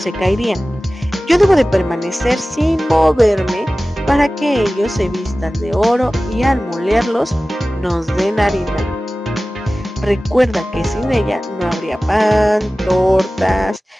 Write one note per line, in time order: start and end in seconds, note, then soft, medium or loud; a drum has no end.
0.00 1.68 G#3 medium
0.00 0.81 D#4 medium
0.00 0.82 F4 medium
0.00 0.82 C5 medium
0.14 0.19 G#1 soft
0.14 0.24 D#4 medium
0.14 0.24 F4 medium
0.14 0.24 G#4 medium
0.14 0.24 C5 medium
0.25 0.40 G#1 loud
0.25 kick medium
0.25 open hi-hat medium
0.44 snare medium
0.44 closed hi-hat medium
0.55 0.79 C2 medium
0.55 closed hi-hat medium
0.55 tambourine medium
0.84 kick medium
0.84 closed hi-hat medium
0.84 tambourine medium
1.02 kick loud
1.02 closed hi-hat medium
1.13 1.42 A#4 medium
1.13 snare loud
1.13 clap loud
1.13 closed hi-hat medium
1.13 tambourine loud
1.32 1.41 G#1 medium
1.43 1.58 G#1 loud
1.43 1.59 D#4 medium
1.43 1.61 D#4 medium
1.43 1.60 F4 medium
1.43 1.60 G#4 medium
1.43 1.60 C5 medium
1.43 1.61 C5 medium
1.43 kick loud
1.43 snare medium
1.43 open hi-hat medium
1.43 tambourine medium
1.61 1.70 A#1 medium
1.61 1.72 G4 medium
1.61 1.90 D#5 medium
1.61 closed hi-hat medium
1.72 1.87 C2 loud
1.72 4.03 A#3 medium
1.72 4.04 D#4 medium
1.72 4.04 G4 medium
1.72 4.04 C5 medium
1.72 kick loud
1.72 closed hi-hat medium
1.72 tambourine medium
2.02 closed hi-hat medium
2.02 tambourine medium
2.20 2.29 A#1 medium
2.20 2.30 D#4 medium
2.20 2.30 G4 medium
2.20 2.30 A#4 medium
2.20 2.30 C5 medium
2.20 closed hi-hat medium
2.31 snare loud
2.31 clap loud
2.31 closed hi-hat medium
2.31 tambourine loud
2.50 2.54 D#2 soft
2.60 2.75 D#2 medium
2.60 kick medium
2.60 open hi-hat medium
2.79 2.89 D#4 medium
2.79 2.89 G4 medium
2.79 2.89 A#4 medium
2.79 2.89 C5 medium
2.79 snare medium
2.79 closed hi-hat medium
2.90 3.14 C2 medium
2.90 3.07 D#4 medium
2.90 3.07 G4 medium
2.90 3.07 A#4 medium
2.90 3.07 C5 medium
2.90 kick medium
2.90 closed hi-hat medium
2.90 tambourine medium
3.19 3.47 D#5 medium
3.19 kick medium
3.19 closed hi-hat medium
3.19 tambourine medium
3.38 3.47 C2 loud
3.38 3.48 D#4 medium
3.38 3.48 G4 medium
3.38 3.48 A#4 medium
3.38 3.48 C5 medium
3.38 kick medium
3.38 closed hi-hat medium
3.48 4.04 A#5 medium
3.48 snare loud
3.48 clap loud
3.48 closed hi-hat medium
3.48 tambourine loud
3.67 3.76 A#1 medium
3.67 3.77 D#4 medium
3.67 3.77 G4 medium
3.67 3.77 A#4 medium
3.67 3.77 C5 medium
3.67 kick medium
3.78 3.93 F1 loud
3.78 snare medium
3.78 open hi-hat medium
3.78 tambourine medium
3.96 4.06 G1 medium
3.96 4.06 D#4 medium
3.96 4.06 G4 medium
3.96 4.07 A#4 medium
3.96 4.07 C5 medium
3.96 closed hi-hat medium
4.07 4.23 F1 loud
4.07 6.09 G#3 medium
4.07 4.24 D#4 medium
4.07 6.10 D#4 medium
4.07 4.24 F4 medium
4.07 6.10 F4 medium
4.07 4.24 G#4 medium
4.07 4.24 C5 loud
4.07 6.10 C5 medium
4.07 kick loud
4.07 closed hi-hat medium
4.07 tambourine medium
4.37 closed hi-hat medium
4.37 tambourine medium
4.55 4.64 A#1 medium
4.55 4.65 D#4 medium
4.55 4.65 F4 medium
4.55 4.65 G#4 medium
4.55 4.66 C5 medium
4.55 closed hi-hat medium
4.66 snare loud
4.66 clap medium
4.66 closed hi-hat medium
4.66 tambourine loud
4.85 4.89 G#1 soft
4.85 4.95 D#4 medium
4.85 4.95 F4 medium
4.85 4.95 G#4 medium
4.85 4.95 C5 medium
4.96 5.11 G#1 loud
4.96 kick medium
4.96 open hi-hat medium
5.14 snare medium
5.14 closed hi-hat medium
5.25 5.49 C2 medium
5.25 closed hi-hat medium
5.25 tambourine medium
5.55 kick medium
5.55 closed hi-hat medium
5.55 tambourine medium
5.73 kick loud
5.73 closed hi-hat medium
5.84 snare loud
5.84 clap loud
5.84 closed hi-hat medium
5.84 tambourine loud
6.03 6.12 G#1 medium
6.13 6.29 G#1 loud
6.13 6.43 G#3 medium
6.13 6.30 D#4 medium
6.13 6.41 D#4 medium
6.13 6.30 F4 medium
6.13 6.43 F4 medium
6.13 6.30 G#4 medium
6.13 6.30 C5 medium
6.13 6.43 C5 medium
6.13 kick loud
6.13 snare medium
6.13 open hi-hat medium
6.13 tambourine medium
6.32 6.41 A#1 medium
6.32 closed hi-hat medium
6.42 6.58 C2 loud
6.42 8.74 A#3 medium
6.42 8.16 D#4 medium
6.42 8.16 G4 medium
6.42 8.17 C5 medium
6.42 kick loud
6.42 closed hi-hat medium
6.42 tambourine medium
6.72 closed hi-hat medium
6.72 tambourine medium
6.90 7.00 A#1 medium
6.90 7.01 D#4 medium
6.90 7.01 G4 medium
6.90 7.01 A#4 medium
6.90 7.01 C5 medium
6.90 closed hi-hat medium
7.01 snare loud
7.01 clap medium
7.01 closed hi-hat medium
7.01 tambourine loud
7.21 7.25 D#2 medium
7.31 7.46 D#2 medium
7.31 kick loud
7.31 open hi-hat medium
7.49 7.59 D#4 medium
7.49 7.59 G4 medium
7.49 7.60 A#4 medium
7.49 7.60 C5 medium
7.49 snare medium
7.49 closed hi-hat medium
7.60 7.84 C2 medium
7.60 7.77 D#4 medium
7.60 7.77 G4 medium
7.60 7.77 A#4 medium
7.60 7.77 C5 medium
7.60 kick medium
7.60 closed hi-hat medium
7.60 tambourine medium
7.90 kick medium
7.90 closed hi-hat medium
7.90 tambourine medium
8.08 8.17 C2 loud
8.08 8.18 D#4 medium
8.08 8.18 G4 medium
8.08 8.18 A#4 medium
8.08 8.18 C5 medium
8.08 kick loud
8.08 closed hi-hat medium
8.19 8.37 D#4 medium
8.19 8.37 C5 medium
8.19 snare loud
8.19 clap medium
8.19 closed hi-hat medium
8.19 tambourine loud
8.37 8.47 A#1 medium
8.37 8.48 D#4 medium
8.37 8.48 G4 medium
8.37 8.48 A#4 medium
8.37 8.48 C5 medium
8.37 8.48 F5 medium
8.37 kick loud
8.49 8.64 F1 loud
8.49 8.67 G4 medium
8.49 8.66 D#5 medium
8.49 snare medium
8.49 open hi-hat medium
8.49 tambourine medium
8.67 8.76 G1 medium
8.67 8.77 D#4 medium
8.67 8.77 G4 medium
8.67 8.77 A#4 medium
8.67 8.77 C5 loud
8.67 8.78 C5 medium
8.67 closed hi-hat medium
8.77 8.93 F1 loud
8.77 11.09 G#3 medium
8.77 8.95 D#4 loud
8.77 11.09 D#4 medium
8.77 8.95 F4 medium
8.77 11.10 F4 medium
8.77 8.95 G#4 medium
8.77 8.95 C5 loud
8.77 10.52 C5 medium
8.77 kick loud
8.77 closed hi-hat medium
8.77 tambourine medium
9.08 closed hi-hat medium
9.08 tambourine medium
9.26 9.35 A#1 medium
9.26 9.36 D#4 medium
9.26 9.36 F4 medium
9.26 9.36 G#4 medium
9.26 9.36 C5 medium
9.26 closed hi-hat medium
9.37 snare loud
9.37 clap medium
9.37 closed hi-hat medium
9.37 tambourine loud
9.55 9.60 G#1 soft
9.55 9.65 D#4 medium
9.55 9.65 F4 medium
9.55 9.65 G#4 medium
9.55 9.66 C5 medium
9.66 9.81 G#1 medium
9.66 kick loud
9.66 open hi-hat medium
9.85 snare medium
9.85 closed hi-hat medium
9.96 10.20 C2 medium
9.96 closed hi-hat medium
9.96 tambourine medium
10.25 kick medium
10.25 closed hi-hat medium
10.25 tambourine medium
10.43 kick medium
10.43 closed hi-hat medium
10.54 10.73 D#5 medium
10.54 10.72 C6 medium
10.54 snare loud
10.54 clap loud
10.54 closed hi-hat medium
10.54 tambourine medium
10.73 10.82 G#1 medium
10.73 10.84 C5 medium
10.73 10.84 G#5 medium
10.84 10.99 G#1 loud
10.84 11.01 D#4 medium
10.84 11.01 F4 medium
10.84 11.01 G#4 medium
10.84 11.02 G#4 medium
10.84 11.01 C5 medium
10.84 11.02 F5 medium
10.84 kick loud
10.84 snare medium
10.84 open hi-hat medium
10.84 tambourine medium
11.03 11.11 A#1 medium
11.03 11.13 G4 medium
11.03 11.31 D#5 medium
11.03 closed hi-hat medium
11.13 11.29 C2 loud
11.13 12.86 A#3 medium
11.13 12.87 D#4 medium
11.13 12.87 G4 medium
11.13 12.87 C5 medium
11.13 kick loud
11.13 closed hi-hat medium
11.13 tambourine medium
11.43 closed hi-hat medium
11.43 tambourine medium
11.61 11.70 A#1 medium
11.61 11.71 D#4 medium
11.61 11.71 G4 medium
11.61 11.71 A#4 medium
11.61 11.71 C5 medium
11.61 closed hi-hat medium
11.72 snare loud
11.72 clap medium
11.72 closed hi-hat medium
11.72 tambourine loud
11.91 11.95 D#2 soft
12.02 12.17 D#2 loud
12.02 kick medium
12.02 open hi-hat medium
12.20 12.30 D#4 medium
12.20 12.30 G4 medium
12.20 12.30 A#4 medium
12.20 12.30 C5 medium
12.20 snare medium
12.20 closed hi-hat medium
12.31 12.46 C2 medium
12.31 12.48 D#4 medium
12.31 12.48 G4 medium
12.31 12.48 A#4 medium
12.31 12.48 C5 medium
12.31 kick medium
12.31 snare medium
12.31 closed hi-hat medium
12.61 12.76 C2 medium
12.61 snare medium
12.61 closed hi-hat medium
12.78 12.88 A#1 medium
12.78 12.89 D#4 medium
12.78 12.89 G4 medium
12.78 12.89 A#4 medium
12.78 12.89 C5 medium
12.78 snare medium
12.78 closed hi-hat medium
12.90 13.05 C2 loud
12.90 13.49 A#3 medium
12.90 13.47 D#4 medium
12.90 13.49 G4 medium
12.90 13.49 C5 medium
12.90 13.45 A#5 medium
12.90 snare medium
12.90 closed hi-hat medium
13.09 13.17 C2 medium
13.19 snare loud
13.19 open hi-hat medium
13.38 13.47 F2 loud
13.38 snare loud
13.38 closed hi-hat medium
13.48 13.64 F1 loud
13.48 13.76 G#3 medium
13.48 13.76 D#4 medium
13.48 13.76 F4 medium
13.48 13.76 C5 medium
13.48 kick loud
13.48 closed hi-hat medium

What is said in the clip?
se caerían. Yo debo de permanecer sin moverme para que ellos se vistan de oro y al molerlos nos den harina. Recuerda que sin ella no habría pan, tortas